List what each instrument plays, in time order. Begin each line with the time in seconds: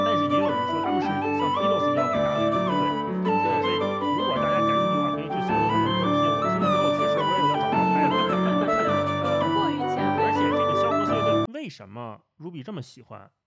Already playing: upright piano G2, harp G4 A4 C5 D5, flute D5, tin whistle D6
0.12 upright piano D3
0.29 upright piano D4, flute D5, harp D5, tin whistle D6
0.41 tin whistle A5
0.45 upright piano B3, flute B4, harp B4, tin whistle B5 C#6
0.69 upright piano E4
0.84 upright piano D4, flute F#4, tin whistle F#5
1.02 upright piano G2, flute G4, harp G4, tin whistle G5 A5
1.22 upright piano D3, harp A4, flute A4, tin whistle A5
1.40 upright piano B3, harp B4, tin whistle B5
1.56 upright piano G3, harp D5, flute D5, tin whistle D6
1.80 upright piano D4, flute D5
1.97 upright piano B3, harp E5, flute E5, tin whistle E6
2.13 upright piano D2, harp D5, flute D5, tin whistle D6
2.35 upright piano A2, harp E5
2.51 upright piano F#3, flute D5, harp D5, tin whistle D6
2.69 upright piano D3, flute B4, harp B4, tin whistle B5
2.90 upright piano A3
3.07 upright piano F#3
3.25 upright piano G2, harp A4, flute A4, tin whistle B5
3.29 tin whistle A5
3.45 upright piano D3, harp B4
3.63 upright piano B3, harp C5, tin whistle C6
3.80 upright piano G3, harp D5, flute D5, tin whistle D6
4.01 upright piano D4, harp B4, tin whistle B5
4.18 upright piano B3, harp C5, flute C5, tin whistle C6
4.31 flute E5
4.36 upright piano D2, harp D5, flute D5, tin whistle D6
4.56 upright piano A2
4.75 upright piano F#3
4.93 upright piano D3
5.13 upright piano A3
5.30 upright piano F#3, flute G4, tin whistle G5
5.49 upright piano D1 D2, flute A4, tin whistle A5
5.69 upright piano A2, flute B4, tin whistle B5
5.86 upright piano F#3, flute C5, tin whistle C6
6.04 upright piano D3, flute D5, tin whistle D6
6.26 upright piano A3
6.42 upright piano F#3, flute E5, tin whistle E6
6.60 upright piano G1 G2, flute D5, tin whistle D6
6.82 upright piano D3
6.98 upright piano A3, flute D5, tin whistle D6
7.16 upright piano G3, flute B4, tin whistle C#6
7.21 tin whistle B5
7.37 upright piano D4
7.54 upright piano A3, flute G4, tin whistle G5
7.72 upright piano F#1 F#2, flute A4, tin whistle A5
7.94 upright piano D3
8.10 upright piano A3, flute C5, tin whistle C6
8.28 upright piano F#3, flute D5, tin whistle E6
8.33 tin whistle D6
8.50 upright piano D4
8.67 upright piano A3, flute E5, tin whistle E6
8.85 upright piano G1 G2, flute D5, tin whistle E6
8.89 tin whistle D6
9.06 upright piano D3, flute D5, tin whistle D6
9.23 upright piano B3, flute D5, tin whistle D6
9.41 upright piano E3, flute B4, tin whistle B5
9.63 upright piano D4
9.80 upright piano B3, flute F#4, tin whistle F#5
9.97 upright piano G1 G2, harp G4, flute G4, tin whistle G5
10.17 upright piano D3, harp A4, flute A4, tin whistle A5
10.34 upright piano D4, flute B4, harp B4, tin whistle B5
10.52 upright piano B3, flute D5, harp D5, tin whistle D6
10.73 upright piano G4, flute D5
10.90 upright piano D4, harp E5, flute E5, tin whistle E6
11.07 upright piano D1 D2, flute D5, harp D5, tin whistle E6
11.13 tin whistle D6
11.29 upright piano A2